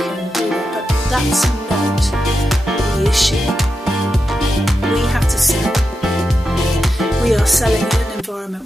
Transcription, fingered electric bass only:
0.90 muted fingered electric bass stroke
1.05 G1
1.17 C2
1.71 G2
2.13 G1
2.79 G1
2.94 D2
3.06 muted fingered electric bass stroke
3.21 G1
3.33 C2
3.87 G2
4.14 G1
4.41 G1
4.56 G2
4.95 F1
5.38 F1
5.49 A1
6.04 F2
6.46 F1
7.12 F1
7.27 C2
7.54 F1
7.66 A1

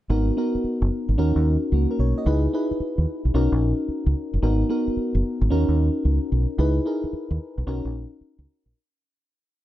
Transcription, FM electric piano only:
0.10 B3 D#4 F#4 A#4
0.37 B3 D#4 F#4 A#4
1.18 C#4 D#4 F#4 A#4
1.73 A#3 F#4
1.91 C#4 A#4
2.00 C#5
2.18 F#4 D#5
2.26 D#4 E4 G#4 B4
2.53 D#4 E4 G#4 B4
3.34 C#4 D#4 F#4 A#4
4.42 B3 D#4 F#4 A#4
4.69 B3 D#4 F#4 A#4
5.50 C#4 D#4 F#4 A#4
6.59 D#4 E4 G#4 B4
6.85 D#4 E4 G#4 A#4
7.67 C#4 D#4 F#4 A#4

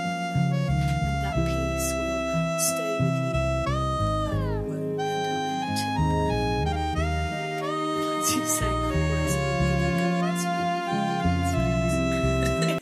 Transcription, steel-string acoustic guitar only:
Already playing: F3 C#4
0.05 A#3
0.37 F3
0.70 D#3
1.02 C#3
1.34 C3 E3 C4 E4 G4
1.69 C4
2.01 E4
2.32 E3
2.67 C4
2.99 E3
3.33 C4
3.65 G4
3.98 G#2 D#4
4.31 G#4
4.65 D#3 C4
5.33 F4
5.49 G#4
5.67 G#2 C4
6.00 D#4
6.33 G#4
6.65 D#3 G4
6.98 G4
7.31 A#3 D#4
7.96 G4
8.28 A#2 D#4
8.63 G4
8.95 G4
9.28 C#3 C#4
9.61 F4
9.93 F3 A#3
10.59 F4
10.91 C#3 G#3
11.08 A#3
11.25 C#4
11.58 F4
11.90 C3 E4
12.24 G4
12.56 E3 C4

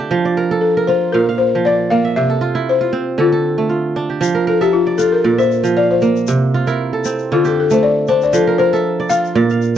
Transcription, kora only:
Already playing: D3 A3 C4 D4 F4 A4
0.00 G4
0.11 F3
0.25 D5
0.37 A#4
0.51 A4
0.77 A#4
0.88 F4
1.14 A#2 F5
1.29 F5
1.55 F3
1.66 D5
1.91 A#3
2.05 E5
2.17 C3
2.30 A4
2.41 F4
2.55 E4
2.81 F4
2.93 C4
3.18 D3 A4
3.32 A4
3.58 A3
3.69 F4
3.96 D4
4.10 G4
4.21 F3
4.35 A#4
4.47 A#4
4.61 A4 E5
4.87 D5
4.99 F4
5.24 A#2 D5
5.38 E5
5.64 F3
5.76 F5
6.02 A#3
6.28 C3
6.54 F4
6.67 E4 A#4
6.93 A4
7.05 C4
7.32 D3 F4
7.45 G4
7.71 A3
8.08 D4
8.33 F3
8.47 A#4
8.59 A#4
8.73 A4 E5
9.00 D5
9.10 F4
9.35 A#2 D5
9.51 F5

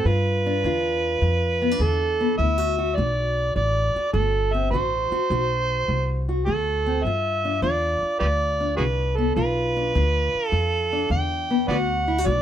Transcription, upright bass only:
0.05 G2
0.64 E2
1.22 F2
1.80 E2
2.39 D2
2.98 B1
3.56 A1
3.95 muted upright bass stroke
4.14 G1
4.71 A1
5.11 muted upright bass stroke
5.30 B1
5.88 C2
6.48 D2
7.05 G2
7.62 E2
8.01 muted upright bass stroke
8.21 D2
8.78 C2
9.36 B1
9.95 D2
10.34 muted upright bass stroke
10.52 F2
11.10 E2
11.68 D2
12.26 B1

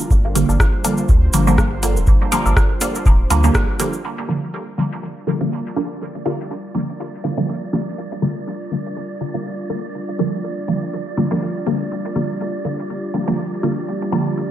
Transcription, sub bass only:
0.11 G1
0.49 G1
1.09 D2
1.34 G1
1.97 D1
2.46 G1
3.06 D1
3.30 D2
3.55 G1

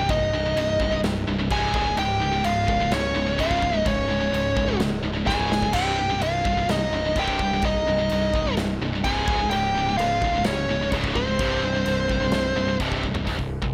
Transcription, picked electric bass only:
0.09 C1
0.32 C1
0.56 C1
0.80 C1
1.03 C1
1.27 C1
1.51 C1
1.74 C#1
1.98 C#1
2.45 C#1
2.68 C#1
2.92 C#1
3.15 C#1
3.39 C#1
3.62 C#1
3.86 C#1
4.09 C#1
4.33 C#1
4.57 C#1
4.79 C#1
5.03 C#1
5.27 C#1
5.50 C#1
5.74 C1
6.20 C1
6.45 C1
6.68 C1
6.91 C1
7.16 C1
7.39 C1
7.63 C1
7.87 C1
8.10 C1
8.34 C1
8.57 C1
8.80 C1
9.04 C1
9.28 C#1
9.50 C#1
9.99 C#1
10.22 C#1
10.46 C#1
10.69 C#1
10.92 C#1
11.15 C#1
11.40 C1
11.62 C1
11.85 C1
12.10 C1
12.33 C1
12.55 C1
12.80 C1
13.03 C1
13.27 C1
13.39 C1
13.62 C1

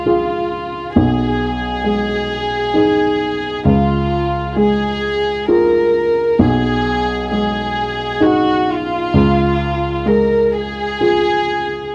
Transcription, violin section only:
Already playing: F4
0.98 G#4
3.68 F4
4.60 G#4
5.50 A#4
6.43 G#4
7.32 G#4
8.24 F#4
8.70 F4
10.09 A#4
10.53 G#4

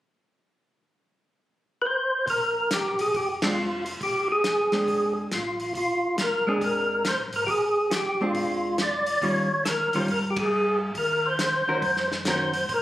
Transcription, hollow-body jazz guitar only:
3.43 G#3 C4 D4
4.72 G#3 C4 D4
6.47 G#3 C4 D4
8.21 G#3 C4 D4
9.22 D#3 G3 C#4 F4
9.94 D#3 G3 C#4 F4
11.68 D#3 C#4 F#4 A#4
12.27 D#3 C#4 F#4 A#4

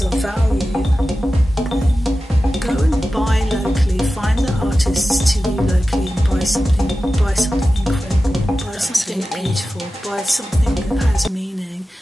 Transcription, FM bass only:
0.12 A1
0.50 A1
0.61 E1
0.75 A1
0.99 A1
1.09 E1
1.23 A1
1.57 G1
1.71 A1
2.06 A1
2.44 A1
2.54 E1
2.68 A1
2.92 A1
3.02 E1
3.17 A1
3.51 G1
3.65 A1
3.99 A1
4.38 A1
4.48 E1
4.62 A1
4.86 A1
4.96 E1
5.10 A1
5.44 G1
5.58 A1
5.93 A1
6.31 A1
6.41 E1
6.55 A1
6.79 A1
6.89 E1
7.03 A1
7.38 G1
7.52 A1
7.86 A1
8.24 A1
8.35 E1
8.49 A1
10.66 A1
10.77 E1
10.91 A1

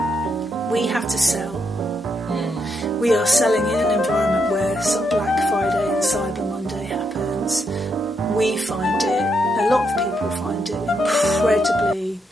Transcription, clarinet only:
Already playing: A#5
3.09 C5
3.33 D5
3.48 C5
3.74 D#5
3.98 C5
4.09 E5
4.50 D5
4.76 F5
4.85 D#5
5.02 D5
5.11 D#5
5.27 G5
5.63 F5
5.78 D#5
5.90 D5
6.04 C5
8.83 A5
9.08 F#5
9.19 G5
9.33 A#5
9.60 G#5
9.85 G5
9.97 F5
10.12 D#5
10.88 F5
10.98 D#5
11.14 D5
11.39 D#5
11.64 F5

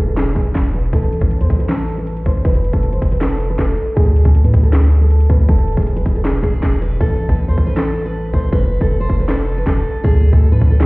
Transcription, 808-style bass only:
0.00 E1
0.36 E1
0.55 E1
0.93 A1
1.22 A1
1.40 E2
1.50 A1
2.26 A1
2.45 F1
2.73 F1
3.02 F1
3.59 F1
3.97 D2
4.25 D2
4.44 A2
4.54 D2
5.30 D2
5.49 E1
5.77 E1
6.06 E1
6.44 E1
6.63 E1
7.01 A1
7.29 A1
7.48 E2
7.58 A1
8.34 A1
8.53 F1
8.81 F1
9.10 F1
9.67 F1
10.04 D2
10.33 D2
10.52 A2
10.61 D2

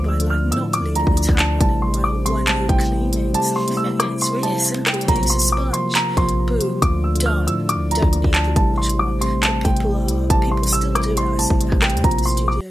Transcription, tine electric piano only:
Already playing: D3 F3 A3 F4
0.19 D3 F3 A3 F4
0.51 D3 F3 A3 E4
0.94 D3 F3 A3 F4
1.59 C3 G3 A3 E4
2.24 C3 G3 A3 C4
2.68 C3 G3 A3 E4
3.12 C3 G3 A3 E4
3.33 C3 G3 A3 G4
3.67 C3 G3 A3 E4
3.98 C3 G3 A3 E4
4.42 C3 G3 A3 E4
5.07 C3 F3 A#3 F4
5.73 C3 F3 A#3 F4
6.16 C3 F3 A#3 F4
6.59 C3 F3 A#3 G4
6.81 D3 F3 A3 F4
7.15 D3 F3 A3 F4
7.47 D3 F3 A3 E4
7.90 D3 F3 A3 F4
8.55 C3 G3 A3 E4
9.20 C3 G3 A3 C4
9.64 C3 G3 A3 E4
10.07 C3 G3 A3 E4
10.28 C3 G3 A3 G4
10.62 C3 G3 A3 E4
10.94 C3 G3 A3 E4
11.37 C3 G3 A3 E4
12.03 C3 F3 A#3 F4

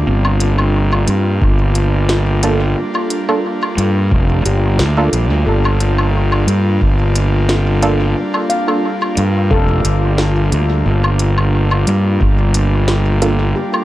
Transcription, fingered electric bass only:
0.07 G1
1.08 G2
1.42 G1
3.78 G2
4.11 F1
4.45 G1
4.79 D2
5.13 A#1
5.31 D2
5.46 G1
6.47 G2
6.81 G1
9.17 G2
9.51 F1
9.85 G1
10.52 D2
10.86 G1
11.87 G2
12.21 G1

